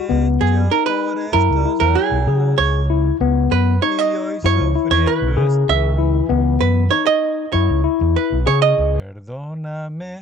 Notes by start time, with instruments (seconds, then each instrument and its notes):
0.09 fingered electric bass C#2, tine electric piano B3
0.41 fingered electric bass F#2, hollow-body jazz guitar G#4
0.71 tine electric piano D#4, hollow-body jazz guitar A#4
0.86 hollow-body jazz guitar B4
1.33 fingered electric bass F#2, tine electric piano E4, hollow-body jazz guitar A#4
1.50 fingered electric bass C#2
1.65 tine electric piano E4
1.80 fingered electric bass E2, hollow-body jazz guitar A#4
1.95 hollow-body jazz guitar G#4
2.11 fingered electric bass B1
2.27 fingered electric bass C#3, tine electric piano G#4
2.40 hollow-body jazz guitar F#4
2.58 fingered electric bass C#2, hollow-body jazz guitar C#5
2.90 tine electric piano E4
3.20 fingered electric bass C#2, tine electric piano B3
3.52 fingered electric bass F#2, hollow-body jazz guitar B4
3.82 tine electric piano D#4, hollow-body jazz guitar C#5
3.99 hollow-body jazz guitar D#5
4.44 fingered electric bass F#2, tine electric piano E4, hollow-body jazz guitar C#5
4.60 fingered electric bass C#2
4.75 tine electric piano E4
4.91 fingered electric bass E2, hollow-body jazz guitar C#5
5.07 hollow-body jazz guitar B4
5.22 fingered electric bass B1
5.37 fingered electric bass C#3, tine electric piano G#4
5.52 hollow-body jazz guitar A#4
5.69 fingered electric bass C#2, hollow-body jazz guitar E5
5.98 tine electric piano E4
6.29 fingered electric bass C#2, tine electric piano B3
6.61 fingered electric bass F#2, hollow-body jazz guitar B4
6.91 tine electric piano D#4, hollow-body jazz guitar C#5
7.07 hollow-body jazz guitar D#5
7.52 fingered electric bass F#2, tine electric piano E4, hollow-body jazz guitar C#5
7.70 fingered electric bass C#2
7.84 tine electric piano E4
8.01 fingered electric bass E2
8.16 hollow-body jazz guitar B4
8.32 fingered electric bass B1
8.46 fingered electric bass C#3, tine electric piano G#4, hollow-body jazz guitar C#5
8.62 hollow-body jazz guitar D#5
8.78 fingered electric bass C#2